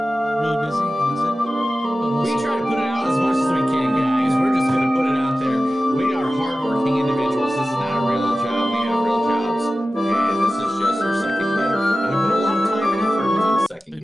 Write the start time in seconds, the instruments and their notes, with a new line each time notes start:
Already playing: bassoon D3, french horn A3, oboe F5, flute D6
0.66 bassoon G2, clarinet G3, french horn A#3, oboe D5, flute D6
0.87 clarinet A#3
1.07 clarinet D4
1.26 clarinet G4
1.45 clarinet D4, flute C6
1.64 clarinet A#3
1.84 bassoon D2, clarinet G3, flute A#5
2.03 clarinet A#3
2.22 clarinet D4
2.43 clarinet G4
2.63 clarinet D4, flute G5
2.83 clarinet A#3
3.01 bassoon C2, clarinet G3, french horn C4, oboe D#5, flute A5
3.22 clarinet C4
3.41 clarinet D#4, flute A#5
3.60 clarinet G4
3.79 clarinet D#4, flute A5
3.99 clarinet C4
4.18 bassoon G2, clarinet G3, flute G5
4.38 clarinet C4
4.58 clarinet D#4
4.80 clarinet G4
5.01 clarinet D#4
5.24 clarinet C4
5.44 bassoon D2, clarinet A3, oboe D5, flute D6
5.66 clarinet C4
5.85 clarinet D4
6.05 clarinet F#4
6.23 clarinet D4, flute C6
6.43 clarinet C4
6.62 bassoon A2, clarinet A3, flute A#5
6.81 clarinet C4
7.00 clarinet D4
7.19 clarinet F#4
7.38 clarinet D4, flute A5
7.57 clarinet C4
7.74 bassoon G2, clarinet G3, french horn A#3, flute A#5
7.95 clarinet A#3
8.12 clarinet D4, flute D6
8.31 clarinet G4
8.49 clarinet D4, flute C6
8.68 clarinet A#3
8.86 bassoon D2, clarinet G3, flute A#5
9.04 clarinet A#3
9.22 clarinet D4
9.41 clarinet G4
9.59 clarinet D4
9.77 clarinet A#3
9.93 bassoon G2, french horn G3, clarinet E4, oboe D5, flute D6
10.12 french horn A#3, clarinet D4, oboe E5
10.30 french horn G3, clarinet E4, oboe D5
10.48 french horn A#3, clarinet D4, oboe E5
10.66 french horn G3, clarinet E4, oboe D5, flute E6
10.84 french horn A#3, clarinet D4, oboe E5
11.00 french horn G3, clarinet E4, oboe D5, flute G6
11.20 french horn A#3, clarinet D4, oboe E5
11.38 french horn G3, clarinet E4, oboe D5
11.56 french horn A#3, clarinet D4, oboe E5
11.73 french horn G3, clarinet E4, oboe D5, flute F6
11.91 french horn A#3, clarinet D4, oboe E5
12.08 french horn G3, clarinet E4, oboe C#5, flute E6
12.28 french horn A3, clarinet C#4, oboe E5
12.46 french horn G3, clarinet E4, oboe C#5
12.64 french horn A3, clarinet C#4, oboe E5
12.82 french horn G3, oboe C#5, flute D6
12.86 clarinet E4
13.01 french horn A3, clarinet C#4, oboe E5
13.18 french horn G3, clarinet E4, oboe C#5, flute C#6
13.37 french horn A3, clarinet C#4, oboe E5
13.56 french horn G3, clarinet E4, oboe C#5